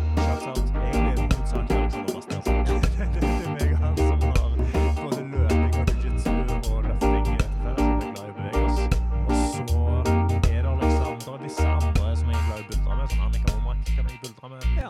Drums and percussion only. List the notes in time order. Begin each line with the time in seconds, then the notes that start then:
0.17 open hi-hat, low bongo
0.40 closed hi-hat
0.55 closed hi-hat, high bongo
0.93 closed hi-hat
1.17 closed hi-hat
1.31 kick, cross-stick, closed hi-hat
1.55 high bongo
1.70 closed hi-hat, high bongo, low bongo
1.93 closed hi-hat
2.08 closed hi-hat, high bongo
2.30 cross-stick
2.45 closed hi-hat, high bongo
2.69 closed hi-hat
2.83 kick, cross-stick, closed hi-hat
3.21 open hi-hat, low bongo
3.44 closed hi-hat
3.59 closed hi-hat, high bongo
3.97 closed hi-hat
4.21 closed hi-hat
4.36 kick, cross-stick, closed hi-hat
4.59 high bongo
4.74 open hi-hat, high bongo, low bongo
4.97 closed hi-hat
5.12 closed hi-hat, high bongo
5.50 cross-stick, closed hi-hat, high bongo
5.73 closed hi-hat
5.87 kick, cross-stick, closed hi-hat, high bongo
6.25 closed hi-hat, low bongo
6.48 closed hi-hat
6.63 closed hi-hat
7.01 closed hi-hat
7.25 closed hi-hat
7.40 kick, cross-stick, closed hi-hat
7.78 closed hi-hat
8.01 closed hi-hat
8.16 closed hi-hat
8.53 closed hi-hat
8.76 closed hi-hat
8.92 kick, cross-stick, closed hi-hat
9.29 open hi-hat
9.53 closed hi-hat
9.68 closed hi-hat
10.06 closed hi-hat
10.29 closed hi-hat
10.44 kick, cross-stick, closed hi-hat
10.82 open hi-hat
11.05 closed hi-hat
11.20 closed hi-hat
11.57 closed hi-hat
11.81 closed hi-hat
11.95 kick, cross-stick, closed hi-hat
12.33 open hi-hat
12.57 closed hi-hat
12.72 closed hi-hat
13.10 closed hi-hat
13.33 closed hi-hat
13.48 kick, cross-stick, closed hi-hat
13.86 closed hi-hat
14.09 closed hi-hat
14.24 closed hi-hat
14.61 closed hi-hat